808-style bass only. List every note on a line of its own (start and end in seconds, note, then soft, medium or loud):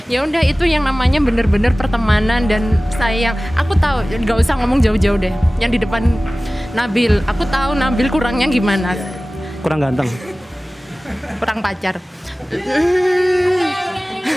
0.43 1.03 E1 loud
1.05 1.45 E1 loud
1.47 1.67 E1 loud
1.68 2.08 E1 loud
2.09 2.69 E1 loud
2.72 3.46 E1 loud
3.45 3.75 E2 loud
3.76 4.36 D1 loud
4.39 4.79 D1 loud
4.80 5.00 D1 loud
5.01 5.41 D1 loud
5.43 6.03 D1 loud
6.05 6.65 D1 loud
7.09 8.72 E1 loud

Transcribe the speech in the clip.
Ya udah itu yang namanya bener-bener pertemanan dan sayang. Aku tahu nggak usah ngomong jauh-jauh deh. Yang di depan Nabil. Aku tahu Nabil kurangnya gimana. Kurang ganteng. kurang pacar.